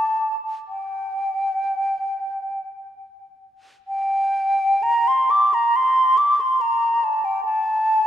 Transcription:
0.00 0.36 A5 medium
0.69 2.66 G5 medium
3.88 4.84 G5 medium
4.83 5.09 A#5 medium
5.08 5.32 C6 medium
5.30 5.55 D6 medium
5.54 5.77 A#5 medium
5.76 6.19 C6 medium
6.18 6.42 D6 medium
6.41 6.63 C6 medium
6.61 7.05 A#5 medium
7.04 7.26 A5 medium
7.25 7.44 G5 medium
7.45 8.07 A5 medium

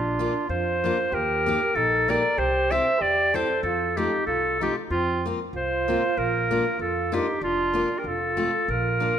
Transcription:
0.00 0.27 A#1 medium
0.00 0.44 D4 medium
0.00 0.46 F4 medium
0.19 0.32 A#3 medium
0.19 0.32 D4 soft
0.19 0.33 F4 medium
0.48 0.90 F2 medium
0.48 1.14 F4 medium
0.48 1.15 C5 medium
0.84 0.96 A#3 medium
0.84 0.97 D4 soft
0.84 0.97 F4 medium
1.12 1.53 D#2 medium
1.12 1.78 G4 medium
1.12 1.77 A#4 loud
1.46 1.59 A#3 medium
1.46 1.60 D#4 medium
1.46 1.60 G4 medium
1.75 2.16 A#1 medium
1.75 2.10 D#4 medium
1.75 2.11 A4 medium
2.08 2.22 A#3 medium
2.08 2.22 D#4 soft
2.08 2.22 G4 medium
2.08 2.40 A#4 medium
2.08 2.40 D5 medium
2.38 2.79 C2 medium
2.38 2.74 G4 medium
2.38 2.72 C5 medium
2.71 2.84 C4 medium
2.71 2.84 E4 medium
2.71 2.85 G4 medium
2.71 3.02 C5 medium
2.71 3.03 E5 medium
3.00 3.42 E2 medium
3.00 3.36 G4 medium
3.00 3.37 D5 medium
3.34 3.47 C4 medium
3.34 3.47 E4 soft
3.34 3.48 G4 medium
3.34 3.63 A4 medium
3.34 3.62 C5 medium
3.63 4.04 F2 medium
3.63 3.99 F4 medium
3.63 3.99 A4 medium
3.97 4.10 A3 medium
3.97 4.11 C4 medium
3.97 4.27 D#4 medium
3.97 4.11 F4 medium
3.97 4.26 G4 medium
4.26 4.68 C2 medium
4.26 4.59 F4 medium
4.26 4.59 A4 medium
4.60 4.74 A3 medium
4.60 4.75 C4 soft
4.60 4.74 D#4 medium
4.60 4.75 F4 medium
4.60 4.75 G4 medium
4.90 5.32 F2 medium
4.90 5.27 C4 medium
4.90 5.27 F4 medium
5.26 5.38 A#3 medium
5.26 5.38 C4 soft
5.26 5.39 F4 medium
5.53 5.94 C2 medium
5.53 6.17 F4 medium
5.53 6.19 C5 medium
5.88 6.01 A#3 medium
5.88 6.02 C4 medium
5.88 6.02 F4 medium
6.17 6.58 A#1 medium
6.17 6.79 F4 medium
6.17 6.80 A#4 medium
6.51 6.64 A#3 medium
6.51 6.64 D4 soft
6.51 6.64 F4 medium
6.79 7.20 F2 medium
6.79 7.15 F4 medium
6.79 7.16 A4 medium
7.12 7.25 A#3 medium
7.12 7.26 D4 medium
7.12 7.41 D#4 medium
7.12 7.26 F4 medium
7.12 7.42 G4 medium
7.41 7.82 F1 medium
7.41 8.00 D4 medium
7.41 8.00 F4 loud
7.74 7.87 A#3 medium
7.74 7.88 D4 soft
7.74 7.88 F4 medium
7.98 8.08 G4 soft
7.98 8.09 A#4 medium
8.04 8.45 F1 medium
8.04 8.70 F4 medium
8.04 8.71 A4 medium
8.37 8.51 A3 medium
8.37 8.51 C4 soft
8.37 8.51 F4 medium
8.68 9.09 A#1 medium
8.68 9.19 F4 medium
8.68 9.19 A#4 medium
9.00 9.14 A#3 medium
9.00 9.14 D4 soft
9.00 9.14 F4 medium

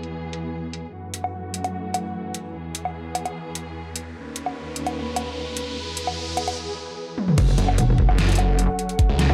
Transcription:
0.00 0.92 E2 medium
0.00 0.92 E3 medium
0.00 0.92 B3 medium
0.00 0.92 G#4 medium
0.00 closed hi-hat soft
0.33 closed hi-hat medium
0.73 closed hi-hat medium
0.94 2.53 F#2 medium
0.94 4.13 E3 medium
0.94 2.53 A3 medium
0.94 2.53 F#4 medium
0.94 riser medium
1.14 closed hi-hat medium
1.24 low woodblock medium
1.54 closed hi-hat medium
1.64 closed hi-hat soft
1.64 low woodblock medium
1.94 closed hi-hat medium
1.94 low woodblock medium
2.35 closed hi-hat medium
2.55 4.14 E2 medium
2.55 4.14 B3 medium
2.55 4.14 G#4 medium
2.75 closed hi-hat medium
2.85 low woodblock medium
3.15 closed hi-hat medium
3.15 low woodblock medium
3.26 closed hi-hat soft
3.26 low woodblock medium
3.55 closed hi-hat medium
3.96 closed hi-hat medium
4.16 5.75 D#2 medium
4.16 5.75 D#3 medium
4.16 5.75 C#4 medium
4.16 7.35 B4 medium
4.36 closed hi-hat medium
4.46 low woodblock soft
4.76 closed hi-hat medium
4.87 closed hi-hat soft
4.87 low woodblock medium
5.16 closed hi-hat medium
5.16 low woodblock medium
5.57 closed hi-hat medium
5.77 7.36 E2 medium
5.77 7.36 E3 medium
5.77 7.36 G#4 medium
5.97 closed hi-hat medium
6.07 low woodblock medium
6.37 closed hi-hat medium
6.37 low woodblock medium
6.48 closed hi-hat soft
6.48 low woodblock medium
7.18 high tom medium
7.28 mid tom medium
7.38 7.56 F#1 loud
7.38 9.33 F#3 medium
7.38 9.33 C#4 medium
7.38 9.33 A4 medium
7.38 9.33 F#5 medium
7.38 kick loud
7.38 closed hi-hat medium
7.38 crash loud
7.38 impact medium
7.58 7.77 F#1 loud
7.58 closed hi-hat medium
7.68 low woodblock medium
7.78 8.07 E1 loud
7.78 closed hi-hat medium
7.98 kick medium
8.09 8.67 F#1 loud
8.09 low woodblock medium
8.18 snare loud
8.18 closed hi-hat medium
8.29 closed hi-hat medium
8.32 closed hi-hat medium
8.35 closed hi-hat medium
8.39 closed hi-hat medium
8.39 low woodblock medium
8.59 closed hi-hat medium
8.79 closed hi-hat medium
8.89 closed hi-hat soft
8.99 kick loud
8.99 closed hi-hat medium
9.09 9.28 C#2 loud
9.19 snare medium
9.19 closed hi-hat medium
9.30 9.33 C#2 loud
9.30 low woodblock medium

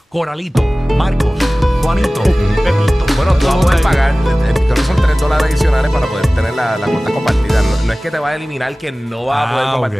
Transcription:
0.55 0.91 E1 loud
0.55 3.88 B2 medium
0.55 3.88 E3 medium
0.55 3.89 G#3 medium
0.55 3.90 D4 medium
0.55 3.90 G#4 medium
0.55 0.87 G#4 medium
0.55 3.90 E5 medium
0.55 3.90 D6 medium
0.55 kick loud
0.55 closed hi-hat loud
0.60 3.90 E4 medium
0.89 1.06 G#1 loud
0.89 0.98 A4 medium
1.05 1.19 E1 loud
1.20 1.60 G#1 loud
1.20 1.38 G#4 medium
1.20 kick medium
1.20 cross-stick medium
1.20 closed hi-hat medium
1.41 1.59 B4 medium
1.41 snare loud
1.41 clap loud
1.41 closed hi-hat medium
1.62 1.96 E1 loud
1.62 2.01 B4 medium
1.62 kick medium
1.83 closed hi-hat medium
1.94 2.04 B1 loud
2.04 2.22 G#4 loud
2.04 cross-stick loud
2.04 closed hi-hat loud
2.15 closed hi-hat soft
2.25 2.68 E1 loud
2.25 2.55 G#4 loud
2.25 kick loud
2.25 closed hi-hat medium
2.57 2.65 A4 medium
2.67 2.87 G#2 loud
2.67 2.85 B4 medium
2.88 3.22 E1 loud
2.88 3.68 G#4 medium
2.88 kick medium
2.88 cross-stick medium
2.88 closed hi-hat medium
3.09 snare loud
3.09 clap medium
3.09 closed hi-hat medium
3.20 3.29 E2 loud
3.30 3.61 E1 loud
3.30 kick medium
3.41 snare medium
3.51 closed hi-hat medium
3.62 3.72 E2 loud
3.62 kick medium
3.62 closed hi-hat medium
3.67 closed hi-hat medium
3.72 3.92 E1 loud
3.72 3.90 E4 medium
3.72 kick loud
3.72 cross-stick loud
3.72 closed hi-hat medium
3.77 closed hi-hat medium
3.83 closed hi-hat medium
3.90 4.53 A1 loud
3.90 6.81 C3 medium
3.90 6.82 E3 medium
3.90 6.82 A3 medium
3.90 6.83 C4 medium
3.90 4.23 A4 loud
3.90 7.25 A4 medium
3.90 7.25 E5 medium
3.90 7.25 B5 medium
3.90 kick loud
3.90 closed hi-hat loud
3.95 6.84 E4 medium
4.26 4.34 B4 medium
4.56 4.89 A1 loud
4.56 4.74 A4 medium
4.56 kick medium
4.56 cross-stick medium
4.56 closed hi-hat loud
4.77 4.95 C5 medium
4.77 snare loud
4.77 clap medium
4.77 closed hi-hat medium
4.88 4.97 C2 loud
4.97 5.58 A1 loud
4.97 5.37 C5 medium
4.97 kick medium
5.19 closed hi-hat medium
5.40 5.58 A4 medium
5.40 cross-stick loud
5.40 closed hi-hat loud
5.51 closed hi-hat medium
5.61 6.01 A1 loud
5.61 5.91 A4 loud
5.61 kick loud
5.61 closed hi-hat medium
5.93 6.01 B4 medium
6.03 6.21 C5 medium
6.23 6.44 E2 loud
6.23 6.83 A4 medium
6.23 kick medium
6.23 cross-stick medium
6.23 closed hi-hat medium
6.85 7.28 E3 soft
6.85 7.27 A3 soft
6.85 7.27 B3 medium
6.85 7.29 C4 soft
6.85 7.27 E4 medium
6.85 7.04 G#4 medium
7.08 7.26 A4 medium
7.29 7.41 A1 loud
7.29 7.41 C3 medium
7.29 7.41 A3 medium
7.29 7.41 B3 medium
7.29 7.41 E4 loud
7.29 7.41 A4 medium
7.29 kick loud
7.29 snare medium
7.50 7.89 A1 loud
7.50 7.69 C3 medium
7.50 7.69 A3 medium
7.50 7.69 B3 medium
7.50 7.69 E4 loud
7.50 7.69 A4 medium
7.50 kick loud
7.50 crash medium

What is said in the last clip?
Coralito, Marcos, Juanito, Pepito. Bueno, tú vas a poder pagar, eh, eh, creo que son 3 dólares adicionales para poder tener la- las cuentas compartidas. No, no es que te va a eliminar que no vas Ah, a poder compartir.